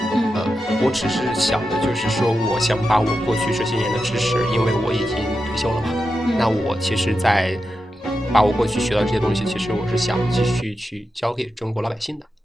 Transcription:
0.00 0.05 A3 medium
0.00 0.05 C#4 medium
0.00 0.34 A4 medium
0.00 0.11 B5 medium
0.11 0.16 F#2 medium
0.11 0.16 A3 soft
0.11 0.16 C#4 soft
0.11 0.16 C#4 medium
0.11 0.15 A4 medium
0.11 0.34 A5 medium
0.22 0.27 F#2 medium
0.22 0.27 A3 medium
0.22 0.27 C#4 medium
0.22 0.27 F#4 medium
0.34 0.39 F#2 medium
0.34 0.39 A3 medium
0.34 0.39 C#4 medium
0.34 0.38 F#4 medium
0.34 1.01 B4 medium
0.34 0.38 C#5 medium
0.34 0.42 G#5 medium
0.45 0.50 F#2 medium
0.45 0.50 A3 medium
0.45 0.50 C#4 medium
0.45 0.50 A4 medium
0.57 0.79 F#5 medium
0.68 0.73 F#2 medium
0.68 0.73 A3 medium
0.68 0.73 C#4 medium
0.68 0.73 F#4 medium
0.68 0.73 C#5 medium
0.79 0.84 F#2 medium
0.79 0.85 A3 medium
0.79 0.84 C#4 medium
0.79 0.84 A4 medium
0.79 1.03 E5 medium
1.02 1.07 A1 medium
1.02 1.08 F#3 medium
1.02 1.08 C#4 medium
1.02 1.07 F#4 medium
1.02 2.36 A4 medium
1.02 1.06 C#5 medium
1.02 1.11 F#5 loud
1.14 1.19 A1 medium
1.14 1.19 F#3 medium
1.14 1.19 C#4 soft
1.14 1.19 A4 medium
1.25 1.30 A1 medium
1.25 1.30 F#3 medium
1.25 1.30 A3 medium
1.25 1.30 C#4 medium
1.25 1.30 F#4 medium
1.25 1.33 A5 medium
1.35 1.41 A1 medium
1.35 1.41 F#3 medium
1.35 1.41 C#4 medium
1.35 1.40 F#4 medium
1.35 1.40 C#5 medium
1.47 1.52 A1 medium
1.47 1.52 F#3 medium
1.47 1.52 C#4 medium
1.47 1.52 A4 medium
1.47 1.55 G#5 medium
1.59 1.64 A1 medium
1.59 1.64 F#3 medium
1.59 1.64 A3 medium
1.59 1.64 C#4 medium
1.59 1.64 F#4 medium
1.70 1.75 A1 medium
1.70 1.75 F#3 medium
1.70 1.75 C#4 medium
1.70 1.75 F#4 medium
1.70 1.75 C#5 medium
1.70 1.78 A5 medium
1.82 1.87 A1 medium
1.82 1.87 F#3 medium
1.82 1.87 C#4 medium
1.82 1.86 A4 medium
1.94 2.16 B5 loud
2.05 2.09 A1 medium
2.05 2.09 F#3 medium
2.05 2.10 C#4 medium
2.05 2.09 F#4 medium
2.05 2.09 C#5 medium
2.16 2.21 A1 medium
2.16 2.21 F#3 medium
2.16 2.21 C#4 medium
2.16 2.21 A4 medium
2.16 2.38 G#5 medium
2.38 3.71 A#1 medium
2.38 5.08 F#3 medium
2.38 3.71 C#4 medium
2.38 3.70 F#4 medium
2.38 3.06 F#4 medium
2.38 3.70 C#5 medium
2.38 2.60 A#5 loud
2.60 2.68 E6 medium
2.83 2.91 D6 medium
3.07 4.41 F#4 medium
3.07 3.15 C#6 loud
3.29 3.51 B5 loud
3.51 3.74 A#5 medium
3.74 5.12 B1 medium
3.74 5.79 F#4 medium
3.74 5.08 B4 medium
3.74 5.79 D5 medium
3.74 3.97 B5 loud
3.97 4.05 E6 medium
4.21 4.43 D6 medium
4.43 5.11 E4 medium
4.43 4.66 C#6 loud
4.66 4.74 B5 medium
4.89 5.12 E5 medium
5.12 5.83 D2 medium
5.12 5.79 F#3 medium
5.12 5.82 D4 medium
5.12 5.79 A4 medium
5.12 5.35 F#5 medium
5.34 5.58 B5 medium
5.58 5.83 A5 medium
5.83 6.56 E2 medium
5.83 6.52 B3 medium
5.83 6.52 E4 medium
5.83 6.52 G4 medium
5.83 6.56 B4 medium
5.83 6.52 B4 medium
5.83 6.07 G5 medium
6.07 6.31 F#5 medium
6.31 6.56 E5 medium
6.56 7.83 F#2 medium
6.56 7.79 F#3 medium
6.56 7.79 C#4 medium
6.56 7.79 F#4 medium
6.56 7.79 A#4 medium
6.56 7.65 A#4 medium
6.56 7.31 C#5 medium
8.03 8.66 B1 medium
8.03 8.12 C#4 medium
8.03 8.12 D4 medium
8.03 8.12 F#4 medium
8.03 8.25 C#5 medium
8.03 8.12 F#5 medium
8.27 8.51 B3 medium
8.27 8.36 D4 medium
8.27 8.36 F#4 medium
8.27 8.51 B4 medium
8.27 8.36 F#5 medium
8.51 8.75 A3 medium
8.51 8.59 D4 medium
8.51 8.59 F#4 medium
8.51 8.74 A4 medium
8.51 8.59 F#5 medium
8.74 9.36 B1 medium
8.74 8.83 B3 medium
8.74 8.83 D4 medium
8.74 8.83 F#4 medium
8.74 8.82 B4 medium
8.74 8.82 F#5 medium
8.97 9.07 A3 medium
8.97 9.06 D4 medium
8.97 9.06 F#4 medium
8.97 9.20 A4 medium
8.97 9.06 F#5 medium
9.20 9.44 G3 medium
9.20 9.30 D4 medium
9.20 9.30 F#4 medium
9.20 9.28 G4 medium
9.20 9.29 F#5 medium
9.43 10.05 A#1 medium
9.43 10.63 F#3 medium
9.43 10.63 F#4 medium
9.43 9.53 F#4 medium
9.43 9.53 C#5 medium
9.68 9.76 F#4 medium
9.68 9.76 C#5 medium
9.90 9.99 F#4 medium
9.90 9.98 C#5 medium
10.13 10.63 B1 medium
10.13 10.22 F#4 medium
10.13 10.21 B4 medium
10.13 10.21 D5 medium
10.35 10.44 F#4 medium
10.35 10.44 B4 medium
10.35 10.43 D5 medium
10.58 10.63 F#4 medium
10.58 10.63 B4 medium
10.58 10.63 D5 medium

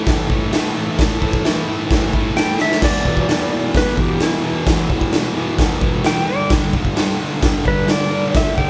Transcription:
0.06 0.27 A2 loud
0.06 0.29 E3 loud
0.06 0.29 A3 loud
0.06 kick loud
0.06 snare loud
0.06 open hi-hat medium
0.28 0.51 A2 medium
0.28 0.52 E3 medium
0.28 0.52 A3 loud
0.28 kick medium
0.52 0.74 A2 medium
0.52 0.75 E3 medium
0.52 0.76 A3 loud
0.52 snare loud
0.52 open hi-hat medium
0.75 0.96 A2 medium
0.75 0.97 E3 medium
0.75 0.97 A3 loud
0.97 1.19 A2 loud
0.97 1.22 E3 loud
0.97 1.21 A3 loud
0.97 kick loud
0.97 snare loud
0.97 open hi-hat medium
1.21 1.44 A2 loud
1.21 1.45 E3 loud
1.21 1.45 A3 medium
1.21 kick medium
1.33 kick medium
1.45 1.66 A2 medium
1.45 1.69 E3 medium
1.45 1.68 A3 medium
1.45 snare loud
1.45 open hi-hat medium
1.67 1.90 A2 medium
1.67 1.92 E3 medium
1.67 1.92 A3 medium
1.91 2.12 A2 medium
1.91 2.14 E3 loud
1.91 2.14 A3 loud
1.91 kick loud
1.91 snare loud
1.91 open hi-hat medium
2.13 2.35 A2 medium
2.13 2.36 E3 medium
2.13 2.37 A3 loud
2.13 kick medium
2.36 2.58 A2 medium
2.36 2.60 E3 medium
2.36 2.59 A3 medium
2.36 2.59 G5 medium
2.36 snare loud
2.36 open hi-hat medium
2.59 2.81 A2 medium
2.59 2.85 E3 medium
2.59 2.82 A3 medium
2.59 2.83 E5 loud
2.59 snare medium
2.72 snare medium
2.82 3.06 E2 loud
2.82 3.06 B2 loud
2.82 3.07 E3 loud
2.82 3.73 D5 loud
2.82 kick loud
2.82 snare loud
2.82 crash loud
3.05 3.28 E2 medium
3.05 3.27 B2 loud
3.05 3.28 E3 loud
3.05 kick medium
3.17 kick medium
3.28 3.50 E2 medium
3.28 3.51 B2 medium
3.28 3.52 E3 medium
3.28 snare loud
3.28 open hi-hat medium
3.52 3.73 E2 medium
3.52 3.74 B2 medium
3.52 3.75 E3 medium
3.74 3.97 E2 medium
3.74 3.97 B2 loud
3.74 3.98 E3 loud
3.74 3.99 B4 medium
3.74 kick loud
3.74 snare loud
3.74 open hi-hat medium
3.97 4.19 E2 medium
3.97 4.20 B2 medium
3.97 4.21 E3 loud
3.97 4.21 G4 medium
3.97 kick medium
4.20 4.41 E2 medium
4.20 4.42 B2 medium
4.20 4.42 E3 medium
4.20 5.11 E4 medium
4.20 snare loud
4.20 open hi-hat medium
4.42 4.64 E2 medium
4.42 4.65 B2 medium
4.42 4.66 E3 loud
4.66 4.87 E2 loud
4.66 4.88 B2 medium
4.66 4.89 E3 loud
4.66 kick loud
4.66 snare loud
4.66 open hi-hat medium
4.88 5.11 E2 medium
4.88 5.11 B2 medium
4.88 5.12 E3 loud
4.88 kick medium
5.01 kick medium
5.12 5.34 E2 medium
5.12 5.35 B2 medium
5.12 5.36 E3 loud
5.12 snare loud
5.12 open hi-hat medium
5.35 5.56 E2 medium
5.35 5.57 B2 medium
5.35 5.58 E3 loud
5.57 5.79 E2 loud
5.57 5.80 B2 loud
5.57 5.81 E3 loud
5.57 kick loud
5.57 snare loud
5.57 open hi-hat medium
5.81 6.02 E2 medium
5.81 6.03 B2 medium
5.81 6.04 E3 loud
5.81 kick medium
6.03 6.26 E2 medium
6.03 6.27 B2 medium
6.03 6.27 E3 medium
6.03 6.28 G5 loud
6.03 snare loud
6.03 open hi-hat medium
6.26 6.49 G2 loud
6.26 6.50 D3 loud
6.26 6.51 G3 loud
6.26 6.51 D5 loud
6.50 6.74 G2 loud
6.50 6.74 D3 loud
6.50 6.76 G3 loud
6.50 kick loud
6.50 snare loud
6.50 open hi-hat medium
6.73 6.94 G2 medium
6.73 6.95 D3 loud
6.73 6.96 G3 loud
6.73 kick medium
6.85 kick medium
6.95 7.19 G2 medium
6.95 7.19 D3 medium
6.95 7.20 G3 loud
6.95 snare loud
6.95 open hi-hat medium
7.19 7.41 G2 medium
7.19 7.41 D3 loud
7.19 7.42 G3 loud
7.42 7.64 G2 loud
7.42 7.65 D3 loud
7.42 7.66 G3 loud
7.42 kick loud
7.42 snare loud
7.42 open hi-hat medium
7.65 7.86 G2 medium
7.65 7.86 D3 loud
7.65 7.87 G3 medium
7.65 7.89 B4 medium
7.65 kick medium
7.87 8.09 G2 medium
7.87 8.10 D3 medium
7.87 8.10 G3 loud
7.87 snare loud
7.87 open hi-hat medium
7.91 8.35 D5 medium
8.11 8.32 G2 medium
8.11 8.32 D3 medium
8.11 8.33 G3 medium
8.33 8.56 G2 loud
8.33 8.56 D3 loud
8.33 8.57 G3 loud
8.33 8.58 E5 medium
8.33 kick loud
8.33 snare loud
8.33 open hi-hat medium
8.57 8.69 G2 medium
8.57 8.69 D3 loud
8.57 8.69 G3 medium
8.57 8.69 G5 medium
8.57 kick medium

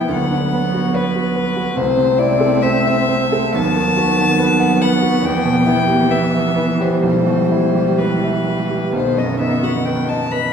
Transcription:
0.00 0.13 E2 soft
0.00 0.14 B2 soft
0.00 0.13 B3 soft
0.00 1.74 B3 soft
0.00 0.14 E4 soft
0.00 0.13 B4 soft
0.00 0.10 G5 medium
0.09 1.73 D2 soft
0.09 1.73 F#3 soft
0.09 0.97 F#5 medium
0.31 0.66 D3 soft
0.53 0.87 B3 soft
0.74 1.08 F#4 soft
0.94 1.28 B4 soft
0.94 1.78 B4 medium
1.16 1.49 F#4 soft
1.36 1.69 B4 soft
1.57 1.78 F#4 soft
1.77 3.50 C2 soft
1.77 3.50 A3 soft
1.77 3.50 C4 medium
1.77 2.20 C5 medium
1.97 2.32 C3 soft
2.19 2.54 E4 soft
2.19 2.64 D5 medium
2.40 2.76 A4 soft
2.62 2.99 C5 soft
2.62 3.54 E5 medium
2.85 3.23 E5 soft
3.08 3.46 C5 soft
3.32 3.55 A4 soft
3.54 5.20 D#2 medium
3.54 5.21 F#3 soft
3.54 7.00 B3 medium
3.54 4.83 A5 medium
3.77 4.10 D#3 soft
3.97 4.31 F#4 soft
4.18 4.52 D#3 soft
4.39 4.73 B4 soft
4.60 4.94 F#5 soft
4.81 5.16 B4 soft
4.81 5.27 F#5 medium
5.02 5.24 F#4 soft
5.22 6.99 E2 soft
5.22 8.91 E3 medium
5.22 6.12 G5 medium
5.45 5.80 B2 soft
5.66 6.02 E4 soft
5.87 6.24 G4 soft
6.11 6.48 B4 soft
6.11 6.83 E5 medium
6.33 6.71 E5 soft
6.56 6.94 B4 soft
6.80 7.04 G4 soft
6.80 7.03 C5 medium
7.03 8.90 B1 soft
7.03 8.90 G3 soft
7.03 8.00 C5 medium
7.27 7.65 B2 soft
7.51 7.90 E4 soft
7.75 8.14 G4 soft
7.98 8.93 B4 soft
7.98 8.37 B4 soft
8.24 8.62 E5 soft
8.47 8.84 B4 soft
8.69 8.93 G4 soft
8.93 10.53 B1 soft
8.93 10.53 D#3 soft
8.93 10.53 B3 soft
8.93 9.19 C5 medium
9.17 9.54 F#2 soft
9.17 9.40 D#5 medium
9.40 9.77 D#4 soft
9.40 9.65 E5 medium
9.63 10.00 F#4 soft
9.63 9.87 F#5 medium
9.85 10.24 B4 soft
9.85 10.10 G5 medium
10.09 10.47 D#5 soft
10.09 10.33 A5 medium
10.32 10.53 B4 soft
10.32 10.53 B5 medium

